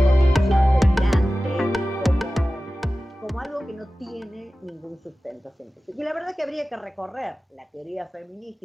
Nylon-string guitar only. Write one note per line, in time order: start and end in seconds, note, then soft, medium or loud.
0.00 1.13 C3 medium
0.00 0.20 F4 medium
0.00 0.51 G4 medium
0.20 1.43 F4 medium
0.51 1.74 G4 medium
0.82 1.19 C4 medium
1.13 3.60 G2 medium
1.44 2.04 D4 medium
1.75 2.35 G4 medium
2.06 2.66 D4 medium
2.37 2.97 G4 medium
2.67 3.66 D4 medium
2.98 3.66 G4 medium
3.29 3.66 A#3 medium
3.60 6.64 F2 medium
3.91 4.53 C4 medium
4.22 4.84 F4 medium
4.53 5.14 C4 medium
4.84 5.45 F4 medium
5.15 6.64 C4 medium
5.46 6.64 F4 medium
5.77 6.64 A3 medium